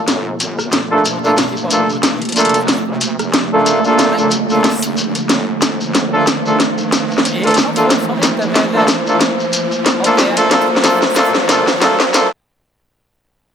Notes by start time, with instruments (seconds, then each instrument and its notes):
Already playing: ambient pad F3 A3 A#3 G4, riser
0.07 wobble bass G1, snare, closed hi-hat, shekere
0.40 wobble bass G1, closed hi-hat, shekere
0.59 cross-stick, shekere
0.72 snare, closed hi-hat, shekere
0.91 wobble bass G2, horn section A3 A#3 D4 F4 A4
1.05 closed hi-hat, shekere
1.24 wobble bass G2, horn section A3 A#3 D4 F4 A4, shekere
1.37 snare, closed hi-hat, shekere
1.56 shekere
1.70 wobble bass G2, horn section A3 A#3 D4 F4 A4, closed hi-hat, shekere
1.89 shekere
2.03 snare, closed hi-hat, shekere
2.22 closed hi-hat
2.25 closed hi-hat
2.29 closed hi-hat
2.32 horn section A3 A#3 D4 F4 A4, closed hi-hat
2.36 closed hi-hat, shekere
2.40 closed hi-hat
2.45 closed hi-hat
2.49 closed hi-hat
2.54 wobble bass G1, closed hi-hat, shekere
2.68 snare, closed hi-hat, shekere
2.87 wobble bass D2
3.01 closed hi-hat, shekere
3.19 wobble bass F1, cross-stick, closed hi-hat, shekere
3.34 snare, closed hi-hat, shekere
3.52 wobble bass G2, horn section A3 A#3 D4 F4 A4
3.66 closed hi-hat, shekere
3.84 wobble bass D2, horn section A3 A#3 D4 F4 A4, shekere
3.98 wobble bass G1, snare, closed hi-hat, shekere
4.17 horn section A3 A#3 D4 F4 A4, shekere
4.31 closed hi-hat, shekere
4.49 wobble bass G1, horn section A3 A#3 D4 F4 A4, shekere
4.64 snare, closed hi-hat, shekere
4.82 wobble bass F1, closed hi-hat, shekere
4.97 shekere
5.15 closed hi-hat, shekere
5.29 wobble bass G1, ambient pad C5, snare, closed hi-hat, shekere
5.62 wobble bass G1, snare, closed hi-hat, shekere
5.81 shekere
5.94 snare, closed hi-hat, shekere
6.13 wobble bass G2, horn section A3 A#3 D4 F4 A4
6.27 snare, closed hi-hat, shekere
6.45 wobble bass G2, horn section A3 A#3 D4 F4 A4, shekere
6.60 snare, closed hi-hat, shekere
6.78 shekere
6.92 wobble bass G2, snare, closed hi-hat, shekere
7.11 shekere
7.18 snare
7.25 closed hi-hat, shekere
7.43 horn section A3 A#3 D4 F4 A4, closed hi-hat
7.47 closed hi-hat
7.51 closed hi-hat
7.54 snare, closed hi-hat, shekere
7.76 wobble bass G1, horn section A3 A#3 D4 F4 A4, closed hi-hat, shekere
7.90 snare, closed hi-hat, shekere
8.09 wobble bass D2
8.23 snare, closed hi-hat, shekere
8.41 wobble bass F1, shekere
8.55 snare, closed hi-hat, shekere
8.74 wobble bass G2, horn section A3 A#3 D4 F4 A4
8.88 snare, closed hi-hat, shekere
9.06 horn section A3 A#3 D4 F4 A4, shekere
9.21 snare, closed hi-hat, shekere
9.39 shekere
9.53 closed hi-hat, shekere
9.71 shekere
9.86 snare, closed hi-hat, shekere
10.04 wobble bass C2, horn section A3 A#3 D4 F4 A4, closed hi-hat, shekere
10.18 snare, shekere
10.37 horn section A3 A#3 D4 F4 A4, closed hi-hat, shekere
10.51 wobble bass G1, horn section A3 A#3 D4 F4 A4, snare, closed hi-hat, shekere
10.76 snare
10.84 horn section A3 A#3 D4 F4 A4, snare, closed hi-hat, shekere
11.02 snare, shekere
11.16 horn section A3 A#3 D4 F4 A4, snare, closed hi-hat, shekere
11.35 wobble bass G2, snare
11.49 horn section A3 A#3 D4 F4 A4, snare, closed hi-hat, shekere
11.67 wobble bass G2, snare, shekere
11.81 horn section A3 A#3 D4 F4 A4, snare, closed hi-hat, shekere
12.00 snare, shekere
12.14 horn section A3 A#3 D4 F4 A4, snare, closed hi-hat, shekere